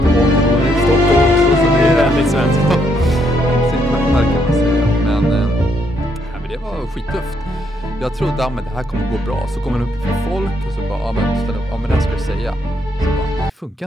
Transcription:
Already playing: felt piano C#4 C#6
0.03 double bass section G1, tuba G1, sub bass G1, synth arpeggio sound G3, viola section A#3, cello section D4, french horn section D4, violin section G4 D5, taiko
0.42 synth arpeggio sound D4, violin section A#4
0.59 viola section C4, cello section E4, french horn section E4, violin section E5
0.77 double bass section G1, tuba G1, viola section D4, synth arpeggio sound D4, french horn section F4, cello section F4, violin section G4 F5
1.15 synth arpeggio sound G3, violin section A#4, taiko
1.51 double bass section G1, tuba G1, viola section C4, cello section E4, french horn section E4, violin section G4 E5, synth arpeggio sound G4, taiko mid
1.89 violin section A#4, taiko mid
2.07 viola section A#3, cello section D4, french horn section D4, violin section D5
2.26 double bass section G1, tuba G1, synth arpeggio sound G3, viola section A3, french horn section C4, cello section C4, violin section G4 C5
2.63 synth arpeggio sound G4, violin section A#4, taiko mid
2.82 viola section G3, french horn section A#3, cello section A#3, violin section A#4
3.00 tuba E1, double bass section E1, sub bass E1, synth arpeggio sound E3, viola section G#3, cello section B3, french horn section B3, violin section B4, taiko
3.38 synth arpeggio sound B3, violin section G#4, felt piano E5
3.75 tuba E1, double bass section E1, viola section B3, synth arpeggio sound B3, french horn section C#4, cello section C#4, violin section B4 C#5
4.11 synth arpeggio sound E3, violin section G#4, taiko
4.30 viola section G#3, cello section B3, french horn section B3, violin section B4
4.49 sub bass A#1, tuba A#1, double bass section A#1, viola section A#3, cello section D4, french horn section D4, synth arpeggio sound A#4, violin section D5, taiko mid
4.86 violin section A#4, taiko low-mid
5.22 tuba A#1, double bass section A#1, synth arpeggio sound A#3, violin section D5, taiko mid
5.59 violin section A#4, synth arpeggio sound A#4, taiko low
5.96 sub bass D1, double bass section D2, cello section D3, synth arpeggio sound D3, violin section D4 A4, viola section E4, taiko
6.34 double bass section D2, cello section D3, synth arpeggio sound D4, viola section E4, violin section F#4
6.71 double bass section D2, cello section D3, synth arpeggio sound F#3, violin section E4, viola section E4
7.08 double bass section D2, cello section D3, synth arpeggio sound D3, violin section D4, viola section E4, felt piano G6, taiko
7.45 double bass section D2, cello section D3, synth arpeggio sound F#3, viola section E4, violin section F#4
7.82 double bass section D2, cello section D3, synth arpeggio sound A3, viola section E4, violin section E4
8.19 double bass section D2, cello section D3, synth arpeggio sound D3, violin section D4, viola section E4
8.93 double bass section G1, sub bass G1, cello section G2, synth arpeggio sound G3, violin section A#3 A#4, viola section D4
9.30 double bass section G1, cello section G2, viola section D4, synth arpeggio sound G4, violin section G4, felt piano A#5
9.67 double bass section G1, cello section G2, synth arpeggio sound A#3, viola section D4, violin section D4
10.04 double bass section G1, cello section G2, synth arpeggio sound G3, violin section A#3, viola section D4
10.42 double bass section G1, cello section G2, synth arpeggio sound A#3, viola section D4, violin section G4
10.79 double bass section G1, cello section G2, viola section D4, synth arpeggio sound D4, violin section D4
11.16 double bass section G1, cello section G2, synth arpeggio sound G3, violin section A#3, viola section D4
11.90 double bass section F#1, sub bass F#1, cello section F#2, synth arpeggio sound D3, violin section A3, viola section D4, taiko
12.27 double bass section F#1, cello section F#2, viola section D4, synth arpeggio sound D4, violin section E4
12.63 double bass section F#1, cello section F#2, synth arpeggio sound F#3, violin section D4 A4, viola section D4
13.00 double bass section F#1, cello section F#2, synth arpeggio sound D3, violin section A3, viola section D4, taiko
13.38 double bass section F#1, cello section F#2, synth arpeggio sound F#3, viola section D4, violin section E4, felt piano G5

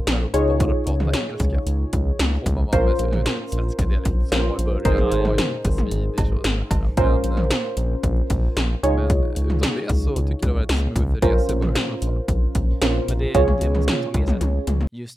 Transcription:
Already playing: synth keys C#4 F4 A#4 C5
0.07 analog synth bass A#1, snare, closed hi-hat
0.34 analog synth bass C#2, synth keys D#4 F4 G#4 C#5, closed hi-hat
0.60 kick, closed hi-hat
0.87 analog synth bass C#2, closed hi-hat
1.00 mid tom
1.13 snare, closed hi-hat
1.40 analog synth bass C#2, kick, closed hi-hat
1.66 analog synth bass C#2, closed hi-hat
1.93 analog synth bass C#2, kick, closed hi-hat
2.19 analog synth bass C#2, snare, closed hi-hat
2.46 analog synth bass C#2, kick, closed hi-hat
2.73 analog synth bass A#1, synth keys C#4 F4 A#4 C5, kick, closed hi-hat
2.99 analog synth bass A#1, closed hi-hat
3.13 mid tom
3.26 snare, closed hi-hat
3.52 analog synth bass A#1, closed hi-hat
3.79 analog synth bass A#1, kick, closed hi-hat
4.05 analog synth bass A#1, kick, closed hi-hat
4.32 analog synth bass A#1, synth keys C#4 F4 A#4 C5, snare, closed hi-hat
4.59 analog synth bass A#1, closed hi-hat
4.85 analog synth bass G#1, synth keys D#4 G#4 A#4 C5, kick, closed hi-hat
4.98 mid tom
5.12 analog synth bass G#1, closed hi-hat
5.25 mid tom
5.38 snare, closed hi-hat, mid tom
5.65 analog synth bass G#1, kick, closed hi-hat
5.78 mid tom
5.91 analog synth bass G#1, closed hi-hat
6.18 analog synth bass G#1, kick, closed hi-hat, cowbell
6.44 analog synth bass G#1, snare, closed hi-hat
6.71 analog synth bass G#1, kick, closed hi-hat, cowbell
6.97 analog synth bass A#1, synth keys C#4 F4 A#4 C5, kick, closed hi-hat
7.24 analog synth bass A#1, closed hi-hat
7.37 mid tom
7.51 snare, closed hi-hat
7.77 analog synth bass A#1, closed hi-hat
8.03 analog synth bass A#1, kick, closed hi-hat
8.30 analog synth bass A#1, kick, closed hi-hat
8.57 analog synth bass A#1, snare, closed hi-hat
8.83 analog synth bass C#2, synth keys D#4 F4 G#4 C#5, closed hi-hat
9.10 kick, closed hi-hat
9.36 analog synth bass C#2, closed hi-hat
9.50 mid tom
9.63 snare, closed hi-hat
9.89 analog synth bass C#2, kick, closed hi-hat
10.16 analog synth bass C#2, closed hi-hat
10.43 analog synth bass C#2, kick, closed hi-hat
10.69 analog synth bass C#2, snare, closed hi-hat
10.96 analog synth bass C#2, kick, closed hi-hat
11.22 analog synth bass A#1, synth keys C#4 F4 A#4 C5, kick, closed hi-hat
11.49 analog synth bass A#1, closed hi-hat
11.62 mid tom
11.75 snare, closed hi-hat
12.02 analog synth bass A#1, closed hi-hat
12.28 analog synth bass A#1, kick, closed hi-hat
12.55 analog synth bass A#1, kick, closed hi-hat
12.82 analog synth bass A#1, synth keys C#4 F4 A#4 C5, snare, closed hi-hat
13.08 analog synth bass A#1, closed hi-hat
13.35 analog synth bass C#2, synth keys C#4 F4 G#4 C#5, kick, closed hi-hat
13.48 mid tom
13.61 analog synth bass C#2, closed hi-hat
13.75 mid tom
13.88 snare, closed hi-hat, mid tom
14.14 analog synth bass C#2, kick, closed hi-hat
14.28 mid tom
14.41 analog synth bass C#2, closed hi-hat, high tom
14.67 analog synth bass C#2, closed hi-hat, mid tom
14.81 mid tom

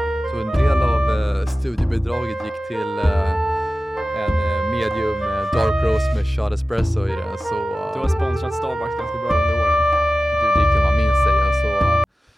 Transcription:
Already playing: upright bass D2, accordion A#4
0.07 darbuka ka
0.24 accordion C5
0.38 darbuka ka
0.48 accordion D#5
0.53 upright bass C2, accordion D5, darbuka dum
0.85 darbuka ka
1.16 darbuka ka
1.47 darbuka tek
1.63 darbuka ka
1.78 upright bass A1, darbuka dum
1.93 darbuka ka
2.09 accordion C5, darbuka ka
2.40 darbuka tek
2.72 accordion A#4, darbuka ka
3.03 upright bass D2, accordion A4, darbuka dum
3.35 darbuka ka
3.66 darbuka ka
3.97 accordion C5, darbuka tek
4.13 darbuka ka
4.28 upright bass D2, darbuka dum
4.44 darbuka ka
4.91 darbuka tek
5.07 darbuka ka
5.21 accordion D5
5.38 darbuka ka
5.52 upright bass C2, accordion D#5, darbuka dum
5.84 darbuka ka
6.15 darbuka ka
6.62 darbuka ka
6.78 upright bass A1, darbuka dum
6.93 darbuka ka
7.09 accordion A#4
7.16 accordion C5
7.25 accordion A#4
7.32 accordion C5
7.40 accordion A#4, darbuka tek
7.56 darbuka ka
7.73 accordion A4
7.88 darbuka ka
8.04 upright bass D2, accordion G4, darbuka dum
8.09 accordion A4
8.19 accordion G4
8.35 accordion A4, darbuka ka
8.42 accordion G4
8.51 accordion A4
8.67 accordion A#4, darbuka ka
8.99 accordion C5, darbuka tek
9.15 darbuka ka
9.29 upright bass D2, accordion D5, darbuka dum
9.45 darbuka ka
9.93 darbuka tek
10.08 darbuka ka
10.39 darbuka ka
10.55 upright bass C2, darbuka dum
11.18 darbuka ka
11.34 darbuka ka
11.81 upright bass A1, darbuka dum

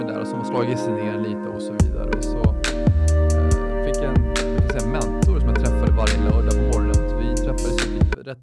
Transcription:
Already playing: ambient pad D#4
0.08 ambient pad G#3 F4 C5
1.80 808-style bass D#1, ambient pad A#3 G4 D5, kick, closed hi-hat
2.13 cross-stick
2.23 closed hi-hat
2.44 808-style bass D#1, kick
2.65 clap, closed hi-hat
2.87 808-style bass D#2, kick
3.08 closed hi-hat
3.30 closed hi-hat
3.51 808-style bass D#1, closed hi-hat
3.94 closed hi-hat
4.16 808-style bass D#1, kick
4.37 clap, closed hi-hat
4.58 808-style bass D#1, kick
4.70 cross-stick
4.79 closed hi-hat
5.01 closed hi-hat
5.22 808-style bass A#1, ambient pad A#3 D#4 G#4 C5, kick, closed hi-hat
5.56 cross-stick
5.65 closed hi-hat
5.87 808-style bass A#1, kick
6.08 clap, closed hi-hat
6.30 808-style bass A#1, kick
6.51 closed hi-hat
6.73 closed hi-hat
6.94 808-style bass F1, ambient pad G#3 F4, closed hi-hat
7.37 closed hi-hat
7.58 open hi-hat
7.80 clap, closed hi-hat
8.01 808-style bass F1, kick

